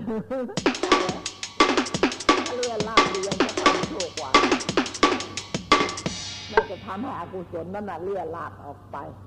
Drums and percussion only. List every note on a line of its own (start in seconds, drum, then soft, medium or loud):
0.57 kick loud
0.57 closed hi-hat loud
0.57 ride medium
0.57 shaker soft
0.66 snare medium
0.75 closed hi-hat medium
0.75 ride medium
0.83 snare medium
0.83 shaker medium
0.92 snare loud
0.92 closed hi-hat loud
0.92 ride medium
0.92 shaker medium
1.00 snare medium
1.00 shaker soft
1.09 kick loud
1.09 closed hi-hat medium
1.09 ride medium
1.26 closed hi-hat loud
1.26 ride medium
1.26 shaker medium
1.43 closed hi-hat medium
1.43 ride medium
1.60 snare loud
1.60 closed hi-hat loud
1.60 ride medium
1.60 shaker soft
1.69 snare soft
1.69 shaker soft
1.77 snare medium
1.77 closed hi-hat medium
1.77 ride medium
1.86 shaker medium
1.94 kick loud
1.94 closed hi-hat medium
1.94 ride medium
1.94 shaker soft
2.03 snare medium
2.12 closed hi-hat medium
2.12 ride medium
2.20 ride soft
2.20 shaker medium
2.29 snare loud
2.29 closed hi-hat loud
2.29 ride medium
2.29 shaker soft
2.37 snare soft
2.37 shaker soft
2.46 closed hi-hat medium
2.46 ride medium
2.63 closed hi-hat loud
2.63 ride medium
2.63 shaker soft
2.80 kick loud
2.80 closed hi-hat medium
2.80 ride medium
2.97 snare loud
2.97 closed hi-hat loud
2.97 ride medium
2.97 shaker soft
3.06 kick medium
3.06 snare soft
3.06 shaker soft
3.15 closed hi-hat medium
3.15 ride medium
3.23 shaker medium
3.32 kick loud
3.32 closed hi-hat medium
3.32 ride medium
3.32 shaker soft
3.40 snare medium
3.49 closed hi-hat medium
3.49 ride medium
3.57 snare medium
3.57 shaker medium
3.66 snare loud
3.66 closed hi-hat loud
3.66 ride medium
3.66 shaker soft
3.74 snare medium
3.74 shaker soft
3.83 kick loud
3.83 closed hi-hat medium
3.83 ride medium
4.00 closed hi-hat medium
4.00 ride loud
4.00 shaker soft
4.17 closed hi-hat medium
4.17 ride medium
4.34 snare loud
4.34 closed hi-hat medium
4.34 ride medium
4.34 shaker soft
4.43 snare medium
4.43 snare soft
4.43 shaker soft
4.52 snare soft
4.52 closed hi-hat medium
4.52 ride medium
4.60 shaker medium
4.69 kick loud
4.69 closed hi-hat medium
4.69 ride medium
4.69 shaker soft
4.77 snare medium
4.86 closed hi-hat medium
4.86 ride medium
4.94 ride soft
4.94 shaker medium
5.03 snare loud
5.03 closed hi-hat medium
5.03 ride medium
5.03 shaker soft
5.12 snare soft
5.12 shaker soft
5.20 closed hi-hat medium
5.20 ride medium
5.37 closed hi-hat medium
5.37 ride medium
5.37 shaker soft
5.54 kick loud
5.54 closed hi-hat medium
5.54 ride medium
5.72 snare loud
5.72 closed hi-hat medium
5.72 ride medium
5.72 shaker medium
5.80 kick medium
5.80 snare soft
5.80 shaker soft
5.89 closed hi-hat medium
5.89 ride medium
5.89 shaker soft
5.97 shaker medium
6.06 kick loud
6.06 crash medium
6.57 cross-stick medium